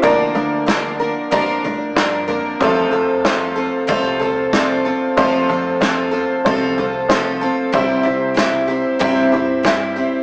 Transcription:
<<
  \new Staff \with { instrumentName = "Twelve-string acoustic guitar" } { \time 4/4 \key f \major \tempo 4 = 94 <d f bes d' bes'>8 <bes d' bes'>8 <f bes d' bes'>8 <bes d' bes'>8 <d f bes d' bes'>8 <d' bes'>8 <f bes d' bes'>8 <bes d' bes'>8 | <f c' f' a'>8 <c' f' a'>8 <f c' f' a'>8 <c' f' a'>8 <f c' f' a'>8 <c' f' a'>8 <f c' f' a'>8 <c' f' a'>8 | <f c' f' a'>8 <c' f' a'>8 <f c' f' a'>8 <c' f' a'>8 <f c' f' a'>8 <c' f' a'>8 <f c' f' a'>8 <c' f' a'>8 | <c g c' e' g'>8 <c' e' g'>8 <g c' e' g'>8 <c' e' g'>8 <c g c' e' g'>8 <c' e' g'>8 <g c' e' g'>8 <c' e' g'>8 | }
  \new Staff \with { instrumentName = "Upright piano" } { \time 4/4 \key f \major <f bes d' bes' d''>4 <f bes d' bes' d''>4 <f bes d' bes' d''>4 <f bes d' bes' d''>4 | <f a c' a' c''>4 <f a c' a' c''>4 <f a c' a' c''>4 <f a c' a' d''>4 | <f a c' a' c''>4 <f a c' a' c''>4 <f a c' a' c''>4 <f a c' a' c''>4 | <g c' e' c'' e''>4 <g c' e' c'' e''>4 <g c' e' c'' e''>4 <g c' e' c'' e''>4 | }
  \new Staff \with { instrumentName = "Upright piano" } { \clef bass \time 4/4 \key f \major <d, d>1 | <f,, f,>1 | <f,, f,>1 | <c, c>1 | }
  \new Staff \with { instrumentName = "Upright bass" } { \clef bass \time 4/4 \key f \major d,8 d,4. f,8 a,8 g,8 f,8 | f,8 f,4. c,2 | f,8 f,4. c,2 | c,8 c,4. g,2 | }
  \new DrumStaff \with { instrumentName = "Drums" } \drummode { \time 4/4 <bd tomfh>4 <bd sn>4 <bd tomfh>8 tomfh8 <bd sn>8 tomfh8 | <bd tomfh>4 <bd sn>4 <bd tomfh>8 tomfh8 <bd sn>4 | <bd tomfh>4 <bd sn>4 <bd tomfh>8 tomfh8 <bd sn>4 | <bd tomfh>4 <bd sn>4 <bd tomfh>8 tomfh8 <bd sn>4 | }
>>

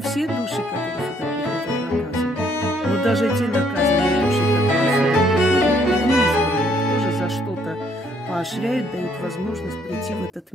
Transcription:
<<
  \new Staff \with { instrumentName = "Violin" } { \time 2/4 \key a \major \tempo 4 = 129 cis''8 e''8 gis''8 e''8 | fis''8 d''8 e''8 b'8 | gis'8 b'8 dis''4 | cis''4 b'8 cis''8 |
d''8 fis''8 gis''4 | e''8 gis''8 a''8 fis''8 | d''8 fis''8 b''8 gis''8 | a''4. r8 |
cis''8 e''8 gis''8 e''8 | fis''4 e''8 b'8 | gis'8 b'8 dis''8 b'8 | }
  \new Staff \with { instrumentName = "Viola" } { \time 2/4 \key a \major cis'8 e'8 gis'8 e'8 | fis'8 d'8 e'8 b8 | gis8 b8 dis'4 | cis'4 b8 cis'8 |
d'8 fis'8 gis'4 | e'8 gis'8 a'8 fis'8 | d'8 fis'8 b'8 gis'8 | a'4. r8 |
cis'8 cis'8 d'8 d'8 | a8 a8 a8 a8 | b8 b8 a8 a8 | }
  \new Staff \with { instrumentName = "Violin" } { \time 2/4 \key a \major cis'8 cis'8 d'8 d'8 | a8 a8 a8 a8 | b8 b8 a8 a8 | b8 b8 b8 b8 |
cis'4 b4 | b4 a4 | b4 d'4 | cis'4. r8 |
a'4 gis'4 | a'2 | b'4 a'4 | }
  \new Staff \with { instrumentName = "Cello" } { \clef bass \time 2/4 \key a \major a,8 a,8 b,8 b,8 | cis8 cis8 cis8 cis8 | e,8 e,8 fis,8 fis,8 | gis,8 gis,8 gis,8 gis,8 |
d,4 gis,4 | cis4 fis,4 | d,4 e,4 | a,4. r8 |
a,4 b,4 | cis4 cis4 | e,4 fis,4 | }
>>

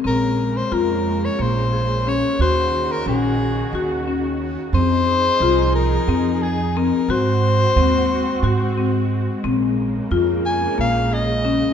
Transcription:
<<
  \new Staff \with { instrumentName = "Soprano saxophone" } { \time 7/8 \key bes \minor \tempo 4 = 89 bes'8. c''16 bes'8. des''16 c''4 des''8 | c''8. bes'16 aes'4. r4 | c''4. bes'4 aes'8 bes'8 | c''2. r8 |
r4. aes''8 f''8 ees''4 | }
  \new Staff \with { instrumentName = "Marimba" } { \time 7/8 \key bes \minor c'4 f'4 bes8 aes'8 des'8 | ges'4 des'4 ges'8 des'4 | c'4 f'4 c'8 aes'8 c'8 | ges'4 c'4 ges'8 c'4 |
c'4 f'4 bes8 aes'8 des'8 | }
  \new Staff \with { instrumentName = "String section" } { \time 7/8 \key bes \minor << { <des bes>2.~ <des bes>8 | ges'2.~ ges'8 | <ees' aes'>2.~ <ees' aes'>8 | <c' ges'>2.~ <c' ges'>8 |
<des bes>2.~ <des bes>8 | } \\ { aes2.~ aes8 | ees2.~ ees8 | f2.~ f8 | aes2.~ aes8~ |
aes2.~ aes8 | } >> }
  \new Staff \with { instrumentName = "Upright bass" } { \clef bass \time 7/8 \key bes \minor bes,,4 f,4 bes,,4. | ees,4 bes,,4 ees,4. | f,4 c,4 f,4. | aes,4 ees,4 aes,4. |
bes,,4 f,4 bes,,4. | }
>>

